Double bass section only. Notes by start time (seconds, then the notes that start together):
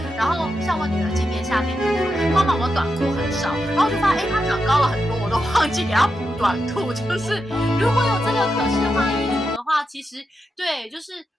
0.05 E2
0.40 E2
0.74 E2
1.09 D#2
1.44 D#2
1.79 D#2
2.14 E2
2.49 E2
2.82 E2
3.18 G#1
3.52 G#1
3.88 G#1
4.23 A1
4.58 A1
4.94 A1
5.28 D2
5.64 F#2
6.00 E2
6.37 A1
7.51 A1
8.59 C#2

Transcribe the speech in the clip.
然后像我女儿今年夏天就会说妈妈我短裤很少，然后就发现 哎她长高了很多，我都忘记给她补短裤， 就是如果有这个可视化衣橱的话，其实对，就是。